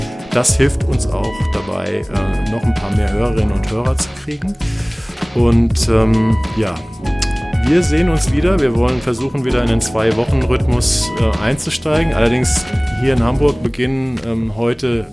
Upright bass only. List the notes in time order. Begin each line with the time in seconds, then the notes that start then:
0.62 A1
0.93 G#1
2.15 F#1
3.07 G1
3.38 G#1
4.61 A1
5.52 A1
5.83 G#1
7.05 F#1
7.97 G1
8.28 G#1
9.50 A1
10.42 A1
10.72 G#1
11.95 F#1
12.87 G1
13.17 G#1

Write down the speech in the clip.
Das hilft uns auch dabei, äh, noch ein paar mehr Hörerinnen und Hörer zu kriegen. Und ähm, ja, wir sehen uns wieder. Wir wollen versuchen, wieder in den Zwei-Wochen-Rhythmus äh, einzusteigen. Allerdings hier in Hamburg beginnen ähm, heute